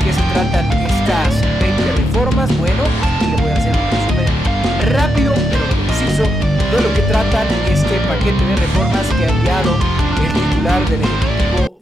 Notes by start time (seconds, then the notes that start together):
0.00 D1 D2 A2 D3, kick, ride
0.18 F1 F2 C3 F3 G5, kick, ride
0.35 D1 D2 A2, snare, ride
0.54 D1 D2 A2, kick, ride
0.70 D1 D2 A2 F5, kick, ride
0.86 G1 G2 D3 G3 F5, kick, ride
1.06 G#1 G#2 D#3 G#3 D#5, snare, ride
1.24 D1 D2 A2 D5, kick, ride
1.42 D1 D2 A2 D3, kick, ride
1.60 G1 G2 D3 G3, kick, ride
1.77 F1 F2 C3 F3, snare, ride
1.96 D1 D2 A2, kick, ride
2.14 D1 D2 A2, kick, ride
2.31 D1 D2 A2, kick, ride
2.48 D1 D2 A2, snare, ride
2.66 D1 D2 A2 D3, kick, ride
2.84 D1 D2 A2 D3, kick, crash
3.02 F1 F2 C3 F3 A5, kick, ride
3.19 D1 D2 A2, snare, ride
3.37 D1 D2 A2 F5, kick, ride
3.56 D1 D2 A2, kick, ride
3.73 G1 G2 D3 G3 F5, kick, ride
3.91 G#1 G#2 D#3 G#3, snare, ride
4.09 D1 D2 A2 D#5, kick, ride
4.27 D1 D2 A2 D3, kick, ride
4.44 G1 G2 D3 G3 F5, kick, ride
4.62 F1 F2 C3 F3, snare, ride
4.80 D1 D2 A2 D#5, kick, ride
4.98 D1 D2 A2 D5, kick, ride
5.16 D1 D2 A2 D5, kick, ride
5.35 D1 D2 A2, snare, ride
5.50 D1 D2 A2 D3, kick, ride
5.55 C5
5.68 G1 G2 D3 G3, kick, ride
5.86 A#1 A#2 F3 A#3, kick, ride
5.90 D#5
6.05 G1 G2 D3, snare, ride
6.23 G1 G2 D3, kick, ride
6.40 G1 G2 D3 D5, kick, ride
6.57 C2 C3 G3 C4, kick, ride
6.61 G3
6.76 C#2 C#3 G#3 C#4 D5, snare, ride
6.95 G1 G2 D3, kick, ride
7.12 G1 G2 D3 G3, kick, ride
7.30 C2 C3 G3 C4, kick, ride
7.48 A#1 A#2 F3 A#3, snare, ride
7.67 G1 G2 D3, kick, ride
7.83 A#1 A#2 F3 A#3, snare
8.04 mid tom
8.20 C2 C3 G3 C4, kick
8.39 kick
8.55 D1 D2 A2 D3, kick, crash
8.72 D1 D2 A2 F5, kick, ride
8.90 G1 G2 D3 G3 D5, ride
8.94 snare
9.10 D1 D2 A2 C5, kick, ride
9.27 D1 D2 A2 A4, kick, ride
9.45 D1 D2 A2 D3 G#4, kick, ride
9.62 D1 D2 A2 G4, snare, ride
9.80 F1 F2 C3 F3 F4, kick, ride
9.98 D4, kick, ride
10.12 D2 D4
10.16 D1 A2, kick, ride
10.32 D1 D2 A2 D3, snare, ride
10.51 D1 D2 A2, kick, ride
10.69 G1 G2 D3 G3, kick, ride
10.86 D1 D2 A2, kick, ride
11.02 G#1 G#2 D#3 G#3 C5, snare, ride
11.20 A1 A2 E3 A3 D5, kick, ride
11.38 D1 D2 A2 D3, kick, ride
11.57 D1 D2 A2, kick, ride
11.63 C5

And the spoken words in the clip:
qué se tratan estas 20 reformas? Bueno, aquí le voy a hacer un resumen rápido pero conciso de lo que tratan este paquete de reformas que ha enviado el titular del Ejecutivo